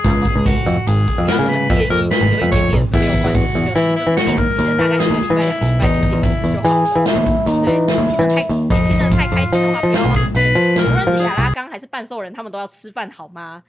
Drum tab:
CC |--------------|x-------------|--------------|--------------|
HH |xxxxxxxxxxxxxx|-xxxxxxxxxxxxx|xxxxxxxxxxxxxx|xxxxxxxxxxxxxx|
SD |------o-o-o---|----o-o---o-o-|------o---o---|-o----o---o---|
BD |ooo--o--o---oo|ooo----o------|ooo----o------|ooo----o------|